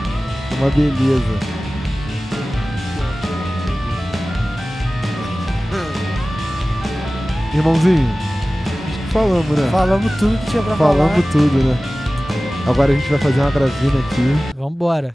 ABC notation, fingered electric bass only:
X:1
M:4/4
L:1/8
Q:1/4=132
K:Am
V:1 name="Fingered electric bass" clef=bass
A,,, C,, C,, E,, G,, F,, E,, ^C,, | D,, A,, C, A,, F,, D,, F,, F,, | D,, F,, F,, A,, C, B,, A,, F,, | A,,, E,, G,, E,, C,, A,,, C,, C,, |
A,,, C,, C,, E,, G,, F,, E,, C,, | E,,, B,,, D,, B,,, ^G,,, E,,, G,,, E,, | D,, F,, F,, A,, C, B,, A,, F,, | A,,, E,, G,, E,, C,, A,,, C,, C,, |]